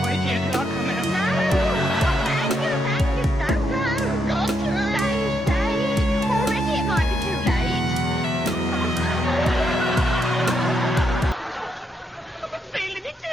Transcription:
Already playing: F#2 C#3 A3 C#4 F#4 F#5
0.04 ride
0.29 E5
0.52 A3 C#4 E4 D#5, snare, ride
1.03 F#2, ride
1.26 C#5
1.50 A3 C#4 E4 F#4 E5, kick, ride
2.01 C#3, kick, ride
2.26 D#5, ride
2.48 A3 C#4 F#4 C#5, snare, ride
3.00 kick, ride
3.24 kick, ride
3.48 C#2 G#2 C#3 G#3 C#4 E4, kick, ride
3.98 ride
4.48 G#3 C#4 E4, snare, ride
4.98 C#2 C#5, ride
5.46 C#2 G#3 C#4 E4 C#5, kick, ride
5.97 kick, ride
6.22 A5, ride
6.46 G#3 C#4 E4, snare, ride
6.97 D#2 G#5, kick, ride
7.22 ride
7.46 E2 B2 E3 F#3 B3 E4 F#4 F#5, kick, ride
7.96 ride
8.24 E5
8.46 F#3 B3 E4, snare, ride
8.50 D#5
8.96 E2, ride
9.24 C#5
9.46 F#3 B3 C#4 F#4, kick, ride
9.50 E5
9.97 B2, kick, ride
10.22 D#5, ride
10.46 F#3 B3 E4, snare, ride
10.50 C#5
10.97 kick, ride
11.22 kick, ride

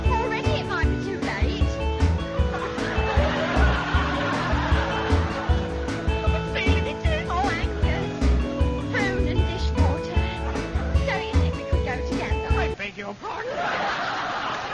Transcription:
0.04 D2 D3 A3 D4 F#4 A4, kick, closed hi-hat
0.23 F#2 A3 D4 F#4, closed hi-hat
0.42 A2 D3 A3 B3 D4 F#4 A4, snare, closed hi-hat
0.62 D3 A3 D4 F#4, muted upright bass stroke, closed hi-hat
0.82 B2 D3 A3 B3 D4 F#4, kick, closed hi-hat
1.01 F#2 A3 D4 F#4, closed hi-hat
1.22 D2 D3 A3 D4 F#4, snare, closed hi-hat
1.41 F#2 D3 A3 D4 F#4, kick, closed hi-hat
1.61 A1 A2 E3 A3 C#4 E4 C#5, kick, closed hi-hat
1.80 D2 A3 C#4 E4 A4, closed hi-hat
1.99 E2 A2 E3 F#3 A3 C#4 E4, snare, closed hi-hat
2.18 A2 E3 A3 C#4 E4 C#5, muted upright bass stroke, closed hi-hat
2.37 F#2 A2 E3 F#3 A3 C#4 E4 B4, kick, closed hi-hat
2.58 C#2 A3 C#4 E4, closed hi-hat
2.77 A1 A2 E3 A3 C#4 E4, snare, closed hi-hat
2.96 C#2 A2 E3 A3 C#4 E4 A4, kick, closed hi-hat
3.14 E1 E2 B2 E3 G#3 D4 E4 G#4, kick, closed hi-hat
3.18 B2
3.35 A1 E3 G#3 D4 E4, closed hi-hat
3.54 B1 E2 C#3 E3 G#3 D4 E4 G#4, snare, closed hi-hat
3.73 E2 B2 E3 G#3 D4 E4, muted upright bass stroke, closed hi-hat
3.94 C#2 E2 B2 C#3 E3 G#3 D4 E4, kick, closed hi-hat
4.12 G#1 E3 G#3 D4 E4, closed hi-hat
4.32 E1 E2 B2 E3 G#3 D4 E4, snare, closed hi-hat
4.51 B1 E2 B2 E3 G#3 D4 E4, kick, closed hi-hat
4.71 A1 A2 E3 A3 C#4 E4 C#5, kick, closed hi-hat
4.91 D2 A3 C#4 E4 A4, closed hi-hat
5.10 E2 A2 E3 F#3 A3 C#4 E4, snare, closed hi-hat
5.30 A2 E3 A3 C#4 E4 C#5, muted upright bass stroke, snare, closed hi-hat
5.48 F#2 A2 E3 F#3 A3 C#4 E4 B4, kick, closed hi-hat
5.67 C#2 A3 C#4 E4, closed hi-hat
5.88 A1 A2 E3 A3 C#4 E4, snare, closed hi-hat
6.07 C#2 A2 E3 A3 C#4 E4 A4, kick, closed hi-hat
6.26 A1 A2 E3 A3 C#4 E4 A4, kick, closed hi-hat
6.46 D2 A3 C#4 E4, closed hi-hat
6.66 E2 A2 E3 F#3 A3 C#4 E4 A4, snare, closed hi-hat
6.85 A2 E3 A3 C#4 E4, muted upright bass stroke, closed hi-hat
7.04 F#2 A2 E3 F#3 A3 C#4 E4, kick, closed hi-hat
7.24 C#2 A3 C#4 E4, closed hi-hat
7.44 A1 A2 E3 A3 C#4 E4, snare, closed hi-hat
7.63 D2 A2 E3 A3 C#4 E4, kick, closed hi-hat
7.81 E1 E2 B2 E3 G#3 D4 E4 B4, kick, closed hi-hat
8.02 A1 E3 G#3 D4 E4 G#4, closed hi-hat
8.21 B1 E2 C#3 E3 G#3 D4 E4, snare, closed hi-hat
8.40 E2 B2 E3 G#3 D4 E4 C#5, closed hi-hat
8.59 C#2 E2 B2 C#3 E3 G#3 D4 E4 B4, kick, closed hi-hat
8.78 G#1 D4 E4 C#5, closed hi-hat
8.82 E3 G#3
8.97 E1 E2 B2 E3 B4, snare, closed hi-hat
9.02 G#3 D4 E4
9.18 G#1 E2 B2 E3 G#3 D4 E4, kick, closed hi-hat
9.36 A1 A2 E3 A3 A4, kick, closed hi-hat
9.40 C#4 E4
9.58 D2 A3 C#4 E4, closed hi-hat
9.75 E2 A2 E3 F#3 A3 C#4 B4, snare, closed hi-hat
9.79 E4
9.97 A2 E3 A3 C#4 E4, muted upright bass stroke, closed hi-hat
10.14 F#2 A2 E3 F#3 A3 C#4 A4, kick, closed hi-hat
10.18 E4
10.36 C#2 A3 C#4 E4, closed hi-hat
10.55 A1 A2 E3 A3 C#4 E4, snare, closed hi-hat
10.75 C#2 A2 E3 A3 C#4 E4, kick, closed hi-hat
10.94 A1 A2 E3 A3 C#4 E4 C#5, kick, crash
11.14 D2 A3 C#4 E4 A4, closed hi-hat
11.33 E2 E3 A3 C#4 E4 B4, snare, closed hi-hat
11.53 A3 C#4 E4 C#5, muted upright bass stroke, snare, closed hi-hat
11.72 F#2 A2 E3 A3 C#4 E4 B4, kick, closed hi-hat
11.92 C#2 A3 C#4 E4, closed hi-hat
12.12 A1 E3 A3 C#4 E4, snare, closed hi-hat
12.31 C#2 A3 C#4 E4 A4, kick, closed hi-hat
12.50 D2 D3 A3 D4 F#4 A4, kick, closed hi-hat
12.70 F#2 F#4, closed hi-hat

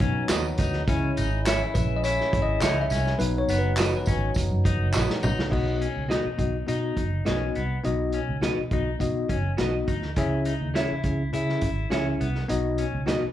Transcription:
Already playing: F#3 B3 D#4
0.00 B2 F#3 B3 C#4 D#4, kick
0.29 D#2 F#4 B4 D#5, snare, clap, closed hi-hat, tambourine
0.58 D2 D#4, kick, snare, closed hi-hat, tambourine
0.73 snare
0.88 C#2 G#3 C#4 E4, kick, closed hi-hat, tambourine
1.17 G#1 D#4, closed hi-hat, tambourine
1.45 E4 G#4 C#5 E5, snare, clap, closed hi-hat, tambourine
1.74 A#1 B4, kick, closed hi-hat, tambourine
1.97 D#5
2.04 E4 C#5, closed hi-hat, tambourine
2.21 snare
2.33 G#1, kick, closed hi-hat
2.42 D#5
2.61 C#2 D#4 G#4 C#5 E5, snare, clap, closed hi-hat, tambourine
2.81 E5
2.90 C2 C#4, snare, closed hi-hat, tambourine
3.06 snare
3.18 B1 F#3 B3 D#4 B4, closed hi-hat, tambourine
3.38 C#5
3.48 F#1 B3, closed hi-hat, tambourine
3.59 B4
3.77 F#4 B4 D#5, snare, clap, closed hi-hat, tambourine
3.97 B4
4.06 G#1 C#4, kick, closed hi-hat, tambourine
4.34 F#1, kick, closed hi-hat, tambourine
4.51 F#2
4.65 D#4, kick, closed hi-hat
4.80 F#1
4.93 A#1 F#4 B4 D#5, snare, clap, tambourine
5.10 snare
5.23 B1 D#4, mid tom, tambourine
5.38 C#2, snare
5.50 B1 B2 B3 D#4 F#4 D#5, kick, crash
5.81 C#4, closed hi-hat
5.96 C#2
6.08 B3 D#4 F#4 B4 D#5, snare, closed hi-hat
6.25 muted fingered electric bass stroke
6.37 B1 B3 D#4 F#4 D#5, kick, closed hi-hat
6.67 B2 B3 D#4 F#4 D#5, closed hi-hat
6.97 F#1, kick, closed hi-hat
7.25 B1 B3 C#4 D#4 F#4 B4 D#5, snare, closed hi-hat
7.55 C2 B3, closed hi-hat
7.83 B1 B2 B3 D#4 F#4 D#5, closed hi-hat
8.12 C#4, closed hi-hat
8.29 C#2
8.41 B3 D#4 F#4 B4 D#5, snare, closed hi-hat
8.58 muted fingered electric bass stroke
8.71 B1 B3 D#4 F#4 D#5, kick, closed hi-hat
8.99 B2 B3 D#4 F#4 D#5, kick, closed hi-hat
9.29 F#1 C#4, kick, closed hi-hat
9.57 B1 B3 D#4 F#4 B4 D#5, snare, closed hi-hat
9.88 D2 D#4, kick, closed hi-hat
10.02 snare
10.16 C#2 C#3 C#4 E4 G#4 E5, kick, closed hi-hat
10.45 D#4, closed hi-hat
10.61 D#2
10.74 C#4 E4 G#4 C#5 E5, snare, closed hi-hat
10.91 muted fingered electric bass stroke
11.04 C#2 C#4 E4 G#4 E5, kick, closed hi-hat
11.33 C#3 C#4 E4 G#4 E5, closed hi-hat
11.49 snare
11.61 G#1, kick, closed hi-hat
11.90 C#2 C#4 E4 G#4 C#5 E5, snare, closed hi-hat
12.21 C2 B3, closed hi-hat
12.35 snare
12.48 B1 B2 B3 D#4 F#4 D#5, closed hi-hat
12.78 C#4, closed hi-hat
12.93 C#2
13.06 B3 D#4 F#4 B4 D#5, snare, closed hi-hat
13.23 muted fingered electric bass stroke

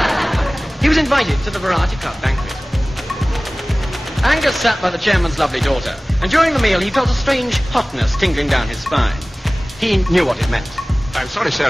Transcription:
0.09 open hi-hat
0.22 closed hi-hat
0.33 kick, clap, closed hi-hat
0.46 closed hi-hat, high woodblock
0.57 open hi-hat
0.70 closed hi-hat
0.82 kick, clap, closed hi-hat
0.94 closed hi-hat
1.06 open hi-hat
1.18 closed hi-hat, high woodblock
1.29 kick, clap, closed hi-hat
1.42 closed hi-hat
1.53 clap, open hi-hat
1.66 closed hi-hat
1.77 kick, clap, closed hi-hat
1.90 closed hi-hat
2.02 clap, open hi-hat
2.14 closed hi-hat
2.25 kick, clap, closed hi-hat
2.38 closed hi-hat, high woodblock
2.49 clap, open hi-hat
2.62 closed hi-hat
2.73 kick, clap, closed hi-hat
2.86 closed hi-hat
2.97 clap, open hi-hat
3.10 closed hi-hat, high woodblock
3.21 kick, clap, closed hi-hat
3.34 clap, closed hi-hat
3.45 clap, open hi-hat
3.58 clap, closed hi-hat
3.69 kick, clap, closed hi-hat
3.82 clap, closed hi-hat
3.93 clap, open hi-hat
4.06 clap, closed hi-hat
4.17 kick, clap, closed hi-hat
4.24 clap
4.30 clap, closed hi-hat, high woodblock
4.36 clap
4.41 clap, open hi-hat
4.48 clap
4.54 clap, closed hi-hat
4.60 clap
5.13 kick, closed hi-hat, crash
5.26 closed hi-hat
5.37 open hi-hat
5.50 closed hi-hat
5.62 kick, clap, closed hi-hat
5.74 closed hi-hat
5.86 open hi-hat
5.98 closed hi-hat
6.10 kick, closed hi-hat
6.22 closed hi-hat, high woodblock
6.34 open hi-hat
6.46 closed hi-hat
6.58 kick, clap, closed hi-hat
6.70 closed hi-hat
6.82 open hi-hat
6.94 closed hi-hat, high woodblock
7.05 kick, closed hi-hat
7.18 closed hi-hat
7.30 clap, open hi-hat
7.42 closed hi-hat
7.53 kick, clap, closed hi-hat
7.66 closed hi-hat
7.77 open hi-hat
7.90 closed hi-hat
8.01 kick, closed hi-hat
8.14 closed hi-hat, high woodblock
8.25 kick, open hi-hat
8.38 closed hi-hat
8.49 kick, clap, closed hi-hat
8.62 closed hi-hat
8.73 open hi-hat
8.86 closed hi-hat, high woodblock
8.97 kick, closed hi-hat
9.10 closed hi-hat
9.21 open hi-hat
9.34 closed hi-hat
9.45 kick, clap, closed hi-hat
9.58 closed hi-hat
9.69 open hi-hat
9.82 closed hi-hat
9.93 kick, closed hi-hat
10.06 closed hi-hat, high woodblock
10.17 open hi-hat
10.30 closed hi-hat
10.42 kick, clap, closed hi-hat
10.54 closed hi-hat
10.65 open hi-hat
10.78 closed hi-hat, high woodblock
10.90 kick, closed hi-hat
11.02 closed hi-hat
11.14 clap, open hi-hat
11.26 closed hi-hat

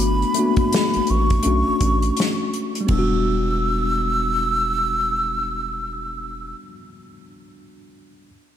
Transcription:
Already playing: G1 A3 B3 D4 F#4 B5
0.00 closed hi-hat
0.22 closed hi-hat
0.34 A3 A#3 D4, closed hi-hat
0.39 B3 F#4
0.56 A1 B5, kick, closed hi-hat
0.72 snare, closed hi-hat
0.94 A1, closed hi-hat
1.07 A1 C#6, closed hi-hat
1.30 kick, closed hi-hat
1.43 B1 A3 C#4 D4, closed hi-hat
1.47 F#4
1.68 A1
1.81 A1, kick, closed hi-hat
2.02 closed hi-hat
2.17 snare, closed hi-hat
2.53 closed hi-hat
2.75 closed hi-hat
2.81 G3
2.87 E1 B3, kick, ride
2.91 D4 E6
2.99 F#4

